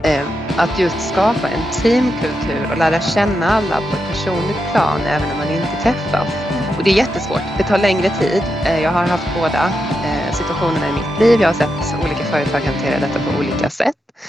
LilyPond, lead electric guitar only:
\new Staff \with { instrumentName = "Lead electric guitar" } { \time 4/4 \key d \dorian \tempo 4 = 140 r4 <f' a'>8 <f' a'>8 <e' g'>8 <e' g'>8 <d' f'>8 <d' f'>8 | d'2 r2 | g'4 d''8 g'8 a'8 f''8 a'8 d''8 | g''8 d''8 f''8 d''2 r8 |
r8 g''8 g''4. g''8 f''8 d''8~ | d''8 r8 <e'' g''>8 <e'' g''>8 <e'' g''>8 <f'' a''>8 <f'' a''>8 <f'' a''>8 | <b'' d'''>8 <b'' d'''>8 <b'' d'''>8 d'''4 r8 \tuplet 3/2 { d'''8 a''8 gis''8 } | \tuplet 3/2 { g''8 d''8 c''8 a'8 g'8 d'8 } d'2 | }